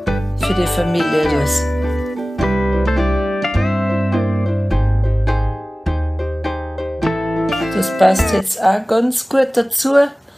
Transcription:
0.06 G1 G3 D4 G4 A4 B4
0.41 D4 G4 A4 D5 F#5
0.65 D4 G4 A4 B4
0.99 D4 E4 G4 A4 E5 G5
1.23 D2 B3 D4 G4 A4 B4 D5
1.82 D4 G4 A4 B4
2.16 D4 G4 A4
2.38 C2 G3 D4 E4 G4 C5
2.43 G4 B4
2.72 D4 E4 C5
2.85 A3 A4 C5
2.96 G3 D4 E4 G4 C5 D5
3.42 D4 D5 F5
3.54 G2 C4 D4 E4 G4 C5 E5
3.89 D4 E4 C5
4.12 D4 E4 G4 C5
4.18 A#3 D5
4.46 D4 E4 C5
4.70 G#1 D#4 G4 G#4 C5
5.03 D#4 G4 C5
5.27 D#4 G4 G#4 C5
5.86 D#2 D#4 G4 G#4 C5
6.19 D#4 G4 C5
6.44 D#4 G4 G#4 C5
6.78 D#4 G4 C5
7.02 A1 E3 C4 E4 G4 A4
7.06 E4 A4
7.36 C4 E4 A4
7.49 D4 D5 F5
7.60 C4 E4 G4 A4 C5 E5
8.17 E2 A3 C4 E4 G4 A4 D5

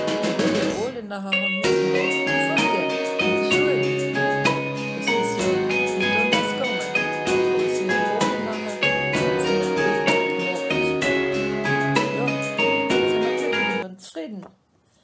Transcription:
Already playing: G#1 G#2 G#3 D#4 F#4 B4 D#5
0.07 F#3 B3 D#4 G#4, snare
0.23 F#3 B3 D#4 G#4, snare, shaker
0.39 G#1 C#5, snare
0.47 snare
0.55 F#3 B3 D#4 G#4, snare
0.62 snare
0.70 kick, crash
1.33 C#5
1.64 D#2 D#3 F#3 C#4 D#4 F#4 A#4, kick, crash, shaker
1.94 C#4 D#4 A#4 C#5, ride
2.11 shaker
2.26 D#3 F#3 C#4 D#4 G#4 A#4, ride
2.43 shaker
2.57 D#3 F#3 C#4 D#4 A#4 D#5, snare, ride, shaker
2.89 F#3 C#4 D#4 A#4, ride
3.05 shaker
3.19 G#2 C#4 D#4 F#4 A#4 D#5, ride
3.36 shaker
3.51 C#2 C#3 E3 G#3 C#4 D#4 F#4 G#4 C#5, kick, ride, shaker
3.82 G#3 C#4 D#4 G#4, ride
3.99 shaker
4.13 C#3 G#3 C#4 D#4 G#4, ride
4.30 shaker
4.44 C#3 E3 G#3 C#4 D#4 G#4 B4 D#5, snare, ride, shaker
4.75 G#3 C#4 D#4 G#4, ride
5.06 A#1 G#3 C#4 D#4 G#4 A#4 F#5, ride
5.25 shaker
5.37 G#1 G#2 D#3 F#3 B3 D#4 F#4 G#4, kick, ride, shaker
5.69 F#3 B3 D#4 G#4 G#5, ride
5.87 shaker
6.00 G#2 F#3 B3 D#4 G#4 G#5, ride
6.18 shaker
6.32 G#2 D#3 F#3 B3 D#4 G#4 B4 F#5, snare, ride, shaker
6.64 F#3 B3 D#4 G#4 F#5, ride
6.81 shaker
6.95 D#2 F#3 B3 D#4 G#4 D#5, ride
7.13 shaker
7.27 G#1 G#2 D#3 F#3 B3 D#4 F#4 G#4 D#5, kick, ride, shaker
7.43 shaker
7.58 F#3 B3 D#4 G#4, ride
7.74 shaker
7.89 G#2 F#3 B3 D#4 G#4, ride, shaker
8.05 shaker
8.21 G#2 D#3 F#3 B3 D#4 G#4 B4, kick, snare, ride, shaker
8.52 F#3 B3 D#4 G#4, ride
8.69 shaker
8.82 C#2 F#3 B3 D#4 G#4 C#5, ride
9.13 D#2 A#2 D#3 F#3 C#4 D#4 F#4 B4 C#5, kick, ride, shaker
9.45 C#4 D#4 A#4, ride
9.63 shaker
9.76 D#3 F#3 C#4 D#4 G#4 A#4, ride
9.94 shaker
10.07 D#3 F#3 A#3 C#4 D#4 F#4 A#4 C#5, snare, ride, shaker
10.37 F#3 C#4 D#4 A#4, ride
10.55 shaker
10.70 D#2 C#4 D#4 F#4 A#4 D#5, ride
10.87 shaker
11.01 C#2 C#3 E3 G#3 C#4 E4 F#4 G#4 C#5 E5, kick, ride, shaker
11.32 G#3 C#4 G#4, ride
11.64 C#3 G#3 C#4 G#4, ride
11.80 shaker
11.95 C#3 E3 G#3 C#4 E4 G#4 B4 C#5 E5, snare, ride, shaker
12.26 G#3 C#4 D#4 G#4 D#5, ride
12.43 shaker
12.58 G#1 G#3 C#4 D#4 G#4 A#4 C#5, ride
12.89 G#1 G#2 D#3 F#3 G#3 B3 D#4 F#4 G#4 A#4, kick, ride, shaker
13.21 F#3 B3 D#4 G#4, ride
13.38 shaker
13.52 G#2 F#3 B3 D#4 G#4 A#4, ride
13.70 shaker

